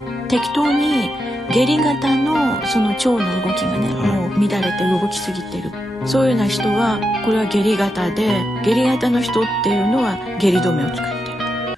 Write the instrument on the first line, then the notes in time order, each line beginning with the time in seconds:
clean electric guitar
Already playing: C3 C4 C6
0.06 A#3
0.34 G4 A#5
0.63 C4 G5
0.91 G4
1.19 A#3
1.27 F5
1.48 C3 G5
1.76 A#3 A#5
2.04 C4 G5
2.33 A#3 F5
2.61 G4 G5
2.89 C4
3.18 G4 D#5
3.46 A#3 D#5
3.75 C3
4.03 G#3
4.31 D#4
4.60 G#3 G#5
5.16 D#4
5.73 G#3
6.01 C3
6.29 G#3
6.58 D#4 G5
6.85 G#3
7.02 G#5
7.14 G4 F5
7.42 D#4
7.71 G4
7.99 G#3
8.27 B2 B5
8.56 A#3
8.72 A#5
8.84 D#4 C#6
9.12 A#3
9.29 B5
9.41 F#4 A#5
9.69 D#4 F#5
9.98 F#4
10.26 A#3
10.54 B2 F#5
10.82 A#3
10.98 F5
11.11 D#4 D#5
11.39 A#3 D#5
11.67 F#4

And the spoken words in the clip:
適当に下痢型のその腸の動きがね、はい、もう乱れて動きすぎてるそういうような人はこれは下痢型で下痢型の人っていうのは下痢止めを使ってる。